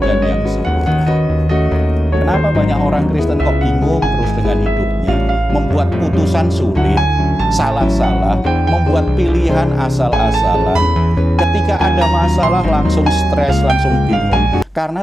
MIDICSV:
0, 0, Header, 1, 4, 480
1, 0, Start_track
1, 0, Tempo, 420168
1, 41, Time_signature, 4, 2, 24, 8
1, 16706, End_track
2, 0, Start_track
2, 0, Title_t, "Grand piano"
2, 0, Program_c, 0, 0
2, 21, Note_on_c, 0, 73, 81
2, 254, Note_on_c, 0, 75, 80
2, 279, Note_off_c, 0, 73, 0
2, 713, Note_off_c, 0, 75, 0
2, 738, Note_on_c, 0, 78, 81
2, 966, Note_off_c, 0, 78, 0
2, 984, Note_on_c, 0, 78, 82
2, 1216, Note_on_c, 0, 75, 80
2, 1240, Note_off_c, 0, 78, 0
2, 1674, Note_off_c, 0, 75, 0
2, 1707, Note_on_c, 0, 75, 78
2, 2426, Note_on_c, 0, 73, 67
2, 2456, Note_off_c, 0, 75, 0
2, 2669, Note_on_c, 0, 72, 68
2, 2681, Note_off_c, 0, 73, 0
2, 3349, Note_off_c, 0, 72, 0
2, 3880, Note_on_c, 0, 76, 72
2, 4125, Note_on_c, 0, 78, 75
2, 4127, Note_off_c, 0, 76, 0
2, 4595, Note_on_c, 0, 80, 77
2, 4617, Note_off_c, 0, 78, 0
2, 5324, Note_on_c, 0, 76, 69
2, 5339, Note_off_c, 0, 80, 0
2, 5768, Note_off_c, 0, 76, 0
2, 5807, Note_on_c, 0, 77, 75
2, 6027, Note_off_c, 0, 77, 0
2, 6044, Note_on_c, 0, 77, 77
2, 7436, Note_off_c, 0, 77, 0
2, 7734, Note_on_c, 0, 78, 79
2, 7965, Note_on_c, 0, 80, 94
2, 7974, Note_off_c, 0, 78, 0
2, 8447, Note_on_c, 0, 81, 88
2, 8457, Note_off_c, 0, 80, 0
2, 9177, Note_on_c, 0, 78, 81
2, 9185, Note_off_c, 0, 81, 0
2, 9663, Note_off_c, 0, 78, 0
2, 9669, Note_on_c, 0, 79, 83
2, 9891, Note_off_c, 0, 79, 0
2, 9909, Note_on_c, 0, 79, 84
2, 11289, Note_off_c, 0, 79, 0
2, 11571, Note_on_c, 0, 80, 80
2, 11811, Note_on_c, 0, 81, 98
2, 11813, Note_off_c, 0, 80, 0
2, 12285, Note_on_c, 0, 83, 101
2, 12301, Note_off_c, 0, 81, 0
2, 13007, Note_on_c, 0, 80, 84
2, 13025, Note_off_c, 0, 83, 0
2, 13474, Note_off_c, 0, 80, 0
2, 13492, Note_on_c, 0, 80, 86
2, 13725, Note_on_c, 0, 82, 110
2, 13734, Note_off_c, 0, 80, 0
2, 14200, Note_on_c, 0, 84, 96
2, 14218, Note_off_c, 0, 82, 0
2, 14923, Note_on_c, 0, 80, 90
2, 14943, Note_off_c, 0, 84, 0
2, 15369, Note_off_c, 0, 80, 0
2, 15415, Note_on_c, 0, 77, 81
2, 15632, Note_off_c, 0, 77, 0
2, 15647, Note_on_c, 0, 79, 105
2, 16139, Note_off_c, 0, 79, 0
2, 16140, Note_on_c, 0, 77, 81
2, 16370, Note_on_c, 0, 80, 85
2, 16378, Note_off_c, 0, 77, 0
2, 16706, Note_off_c, 0, 80, 0
2, 16706, End_track
3, 0, Start_track
3, 0, Title_t, "Nylon-string guitar"
3, 0, Program_c, 1, 24
3, 0, Note_on_c, 1, 61, 65
3, 0, Note_on_c, 1, 66, 57
3, 0, Note_on_c, 1, 71, 67
3, 36, Note_on_c, 1, 56, 54
3, 481, Note_off_c, 1, 61, 0
3, 483, Note_off_c, 1, 66, 0
3, 484, Note_off_c, 1, 71, 0
3, 515, Note_on_c, 1, 61, 49
3, 517, Note_on_c, 1, 66, 52
3, 521, Note_on_c, 1, 71, 59
3, 975, Note_off_c, 1, 56, 0
3, 991, Note_on_c, 1, 51, 58
3, 1200, Note_off_c, 1, 61, 0
3, 1200, Note_off_c, 1, 66, 0
3, 1203, Note_off_c, 1, 71, 0
3, 1228, Note_on_c, 1, 61, 54
3, 1234, Note_on_c, 1, 66, 52
3, 1237, Note_on_c, 1, 71, 61
3, 1676, Note_off_c, 1, 61, 0
3, 1678, Note_off_c, 1, 66, 0
3, 1681, Note_off_c, 1, 71, 0
3, 1714, Note_on_c, 1, 57, 64
3, 1718, Note_on_c, 1, 61, 63
3, 1726, Note_on_c, 1, 66, 67
3, 1932, Note_off_c, 1, 51, 0
3, 1958, Note_on_c, 1, 51, 49
3, 2399, Note_off_c, 1, 57, 0
3, 2401, Note_off_c, 1, 61, 0
3, 2403, Note_off_c, 1, 66, 0
3, 2435, Note_on_c, 1, 57, 47
3, 2441, Note_on_c, 1, 61, 47
3, 2447, Note_on_c, 1, 66, 55
3, 2760, Note_off_c, 1, 57, 0
3, 2764, Note_off_c, 1, 61, 0
3, 2767, Note_off_c, 1, 66, 0
3, 2895, Note_off_c, 1, 51, 0
3, 2910, Note_on_c, 1, 44, 53
3, 2911, Note_on_c, 1, 54, 50
3, 2918, Note_on_c, 1, 60, 56
3, 2922, Note_on_c, 1, 63, 63
3, 3117, Note_off_c, 1, 54, 0
3, 3122, Note_off_c, 1, 60, 0
3, 3122, Note_off_c, 1, 63, 0
3, 3148, Note_on_c, 1, 54, 61
3, 3151, Note_on_c, 1, 60, 53
3, 3154, Note_on_c, 1, 63, 60
3, 3597, Note_off_c, 1, 54, 0
3, 3597, Note_off_c, 1, 60, 0
3, 3599, Note_off_c, 1, 63, 0
3, 3635, Note_on_c, 1, 59, 63
3, 3642, Note_on_c, 1, 64, 62
3, 3644, Note_on_c, 1, 68, 62
3, 3851, Note_off_c, 1, 44, 0
3, 3883, Note_on_c, 1, 49, 51
3, 4319, Note_off_c, 1, 59, 0
3, 4323, Note_off_c, 1, 64, 0
3, 4323, Note_off_c, 1, 68, 0
3, 4356, Note_on_c, 1, 59, 50
3, 4362, Note_on_c, 1, 64, 48
3, 4368, Note_on_c, 1, 68, 59
3, 4817, Note_off_c, 1, 49, 0
3, 4829, Note_on_c, 1, 44, 56
3, 5040, Note_off_c, 1, 59, 0
3, 5041, Note_off_c, 1, 64, 0
3, 5046, Note_off_c, 1, 68, 0
3, 5073, Note_on_c, 1, 59, 60
3, 5079, Note_on_c, 1, 64, 58
3, 5084, Note_on_c, 1, 68, 64
3, 5758, Note_off_c, 1, 59, 0
3, 5760, Note_off_c, 1, 64, 0
3, 5764, Note_off_c, 1, 68, 0
3, 5770, Note_off_c, 1, 44, 0
3, 5793, Note_on_c, 1, 45, 50
3, 5797, Note_on_c, 1, 55, 47
3, 5799, Note_on_c, 1, 61, 48
3, 5804, Note_on_c, 1, 65, 54
3, 6106, Note_off_c, 1, 55, 0
3, 6109, Note_off_c, 1, 61, 0
3, 6111, Note_off_c, 1, 65, 0
3, 6273, Note_on_c, 1, 55, 46
3, 6279, Note_on_c, 1, 61, 50
3, 6281, Note_on_c, 1, 65, 55
3, 6733, Note_off_c, 1, 45, 0
3, 6765, Note_on_c, 1, 45, 58
3, 6958, Note_off_c, 1, 55, 0
3, 6960, Note_off_c, 1, 61, 0
3, 6962, Note_off_c, 1, 65, 0
3, 7004, Note_on_c, 1, 55, 56
3, 7009, Note_on_c, 1, 61, 57
3, 7014, Note_on_c, 1, 65, 62
3, 7683, Note_off_c, 1, 55, 0
3, 7686, Note_off_c, 1, 61, 0
3, 7689, Note_off_c, 1, 65, 0
3, 7698, Note_off_c, 1, 45, 0
3, 7713, Note_on_c, 1, 50, 52
3, 7717, Note_on_c, 1, 54, 54
3, 7718, Note_on_c, 1, 61, 50
3, 7726, Note_on_c, 1, 64, 61
3, 8026, Note_off_c, 1, 54, 0
3, 8029, Note_off_c, 1, 61, 0
3, 8030, Note_off_c, 1, 64, 0
3, 8207, Note_on_c, 1, 54, 48
3, 8212, Note_on_c, 1, 61, 53
3, 8214, Note_on_c, 1, 64, 57
3, 8653, Note_off_c, 1, 50, 0
3, 8671, Note_on_c, 1, 45, 54
3, 8681, Note_off_c, 1, 54, 0
3, 8683, Note_off_c, 1, 61, 0
3, 8684, Note_off_c, 1, 64, 0
3, 8912, Note_on_c, 1, 54, 58
3, 8918, Note_on_c, 1, 61, 60
3, 8921, Note_on_c, 1, 64, 68
3, 9598, Note_off_c, 1, 54, 0
3, 9600, Note_off_c, 1, 61, 0
3, 9602, Note_off_c, 1, 64, 0
3, 9612, Note_off_c, 1, 45, 0
3, 9641, Note_on_c, 1, 52, 51
3, 9645, Note_on_c, 1, 62, 49
3, 9647, Note_on_c, 1, 68, 51
3, 9654, Note_on_c, 1, 72, 54
3, 9951, Note_off_c, 1, 62, 0
3, 9953, Note_off_c, 1, 68, 0
3, 9956, Note_off_c, 1, 72, 0
3, 10120, Note_on_c, 1, 62, 50
3, 10125, Note_on_c, 1, 68, 59
3, 10133, Note_on_c, 1, 72, 53
3, 10577, Note_off_c, 1, 52, 0
3, 10597, Note_on_c, 1, 52, 55
3, 10802, Note_off_c, 1, 62, 0
3, 10806, Note_off_c, 1, 68, 0
3, 10807, Note_off_c, 1, 72, 0
3, 10839, Note_on_c, 1, 62, 60
3, 10846, Note_on_c, 1, 68, 58
3, 10853, Note_on_c, 1, 72, 67
3, 11522, Note_off_c, 1, 62, 0
3, 11526, Note_off_c, 1, 68, 0
3, 11526, Note_off_c, 1, 72, 0
3, 11535, Note_off_c, 1, 52, 0
3, 11560, Note_on_c, 1, 57, 52
3, 11563, Note_on_c, 1, 61, 52
3, 11565, Note_on_c, 1, 68, 53
3, 11569, Note_on_c, 1, 71, 57
3, 11869, Note_off_c, 1, 61, 0
3, 11872, Note_off_c, 1, 68, 0
3, 11874, Note_off_c, 1, 71, 0
3, 12040, Note_on_c, 1, 61, 49
3, 12045, Note_on_c, 1, 68, 50
3, 12048, Note_on_c, 1, 71, 58
3, 12497, Note_off_c, 1, 57, 0
3, 12520, Note_on_c, 1, 52, 56
3, 12723, Note_off_c, 1, 61, 0
3, 12723, Note_off_c, 1, 68, 0
3, 12726, Note_off_c, 1, 71, 0
3, 12757, Note_on_c, 1, 61, 62
3, 12762, Note_on_c, 1, 68, 55
3, 12767, Note_on_c, 1, 71, 66
3, 13441, Note_off_c, 1, 61, 0
3, 13443, Note_off_c, 1, 68, 0
3, 13446, Note_off_c, 1, 71, 0
3, 13457, Note_off_c, 1, 52, 0
3, 13475, Note_on_c, 1, 51, 53
3, 13481, Note_on_c, 1, 54, 51
3, 13484, Note_on_c, 1, 61, 48
3, 13490, Note_on_c, 1, 65, 59
3, 13922, Note_off_c, 1, 54, 0
3, 13924, Note_off_c, 1, 61, 0
3, 13927, Note_off_c, 1, 65, 0
3, 13955, Note_on_c, 1, 54, 51
3, 13960, Note_on_c, 1, 61, 50
3, 13963, Note_on_c, 1, 65, 54
3, 14415, Note_off_c, 1, 51, 0
3, 14419, Note_off_c, 1, 54, 0
3, 14422, Note_off_c, 1, 61, 0
3, 14422, Note_off_c, 1, 65, 0
3, 14433, Note_on_c, 1, 44, 56
3, 14436, Note_on_c, 1, 54, 54
3, 14439, Note_on_c, 1, 60, 57
3, 14442, Note_on_c, 1, 63, 59
3, 14640, Note_off_c, 1, 54, 0
3, 14640, Note_off_c, 1, 60, 0
3, 14644, Note_off_c, 1, 63, 0
3, 14674, Note_on_c, 1, 54, 60
3, 14681, Note_on_c, 1, 60, 60
3, 14682, Note_on_c, 1, 63, 66
3, 15360, Note_off_c, 1, 54, 0
3, 15362, Note_off_c, 1, 60, 0
3, 15363, Note_off_c, 1, 63, 0
3, 15374, Note_off_c, 1, 44, 0
3, 15398, Note_on_c, 1, 49, 56
3, 15404, Note_on_c, 1, 56, 57
3, 15404, Note_on_c, 1, 58, 50
3, 15412, Note_on_c, 1, 65, 57
3, 15710, Note_off_c, 1, 56, 0
3, 15712, Note_off_c, 1, 58, 0
3, 15715, Note_off_c, 1, 65, 0
3, 15876, Note_on_c, 1, 56, 54
3, 15883, Note_on_c, 1, 58, 54
3, 15888, Note_on_c, 1, 65, 52
3, 16202, Note_off_c, 1, 56, 0
3, 16204, Note_off_c, 1, 58, 0
3, 16207, Note_off_c, 1, 65, 0
3, 16337, Note_off_c, 1, 49, 0
3, 16353, Note_on_c, 1, 46, 58
3, 16355, Note_on_c, 1, 56, 59
3, 16359, Note_on_c, 1, 62, 61
3, 16363, Note_on_c, 1, 66, 58
3, 16499, Note_off_c, 1, 56, 0
3, 16502, Note_off_c, 1, 62, 0
3, 16502, Note_off_c, 1, 66, 0
3, 16592, Note_on_c, 1, 56, 58
3, 16597, Note_on_c, 1, 62, 59
3, 16603, Note_on_c, 1, 66, 68
3, 16706, Note_off_c, 1, 46, 0
3, 16706, Note_off_c, 1, 56, 0
3, 16706, Note_off_c, 1, 62, 0
3, 16706, Note_off_c, 1, 66, 0
3, 16706, End_track
4, 0, Start_track
4, 0, Title_t, "Analog synth bass"
4, 0, Program_c, 2, 38
4, 36, Note_on_c, 2, 32, 101
4, 713, Note_off_c, 2, 32, 0
4, 758, Note_on_c, 2, 39, 98
4, 983, Note_off_c, 2, 39, 0
4, 1000, Note_on_c, 2, 39, 89
4, 1447, Note_off_c, 2, 39, 0
4, 1477, Note_on_c, 2, 39, 93
4, 1926, Note_off_c, 2, 39, 0
4, 1958, Note_on_c, 2, 39, 104
4, 2634, Note_off_c, 2, 39, 0
4, 2676, Note_on_c, 2, 39, 91
4, 2901, Note_off_c, 2, 39, 0
4, 2915, Note_on_c, 2, 32, 93
4, 3364, Note_off_c, 2, 32, 0
4, 3397, Note_on_c, 2, 39, 95
4, 3845, Note_off_c, 2, 39, 0
4, 3883, Note_on_c, 2, 37, 93
4, 4556, Note_off_c, 2, 37, 0
4, 4600, Note_on_c, 2, 32, 89
4, 4823, Note_off_c, 2, 32, 0
4, 4842, Note_on_c, 2, 32, 97
4, 5064, Note_off_c, 2, 32, 0
4, 5080, Note_on_c, 2, 32, 86
4, 5754, Note_off_c, 2, 32, 0
4, 5799, Note_on_c, 2, 33, 93
4, 6474, Note_off_c, 2, 33, 0
4, 6514, Note_on_c, 2, 41, 98
4, 6740, Note_off_c, 2, 41, 0
4, 6757, Note_on_c, 2, 41, 103
4, 6982, Note_off_c, 2, 41, 0
4, 7001, Note_on_c, 2, 41, 90
4, 7675, Note_off_c, 2, 41, 0
4, 7723, Note_on_c, 2, 38, 98
4, 8396, Note_off_c, 2, 38, 0
4, 8448, Note_on_c, 2, 33, 92
4, 8668, Note_off_c, 2, 33, 0
4, 8682, Note_on_c, 2, 33, 106
4, 8904, Note_off_c, 2, 33, 0
4, 8926, Note_on_c, 2, 33, 87
4, 9597, Note_off_c, 2, 33, 0
4, 9647, Note_on_c, 2, 40, 94
4, 10318, Note_off_c, 2, 40, 0
4, 10362, Note_on_c, 2, 36, 88
4, 10585, Note_off_c, 2, 36, 0
4, 10601, Note_on_c, 2, 36, 107
4, 10824, Note_off_c, 2, 36, 0
4, 10841, Note_on_c, 2, 36, 94
4, 11515, Note_off_c, 2, 36, 0
4, 11562, Note_on_c, 2, 33, 92
4, 12236, Note_off_c, 2, 33, 0
4, 12277, Note_on_c, 2, 40, 91
4, 12502, Note_off_c, 2, 40, 0
4, 12518, Note_on_c, 2, 40, 107
4, 12743, Note_off_c, 2, 40, 0
4, 12760, Note_on_c, 2, 40, 88
4, 13435, Note_off_c, 2, 40, 0
4, 13480, Note_on_c, 2, 39, 89
4, 14155, Note_off_c, 2, 39, 0
4, 14202, Note_on_c, 2, 34, 95
4, 14425, Note_off_c, 2, 34, 0
4, 14444, Note_on_c, 2, 32, 107
4, 14666, Note_off_c, 2, 32, 0
4, 14682, Note_on_c, 2, 39, 86
4, 15356, Note_off_c, 2, 39, 0
4, 15401, Note_on_c, 2, 37, 96
4, 16076, Note_off_c, 2, 37, 0
4, 16119, Note_on_c, 2, 32, 92
4, 16343, Note_off_c, 2, 32, 0
4, 16356, Note_on_c, 2, 34, 100
4, 16582, Note_off_c, 2, 34, 0
4, 16600, Note_on_c, 2, 41, 92
4, 16706, Note_off_c, 2, 41, 0
4, 16706, End_track
0, 0, End_of_file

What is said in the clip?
dan yang sempurna. Kenapa banyak orang Kristen kok bingung terus dengan hidupnya, membuat putusan sulit, salah-salah, membuat pilihan asal-asalan, Ketika ada masalah langsung stres, langsung bingung karena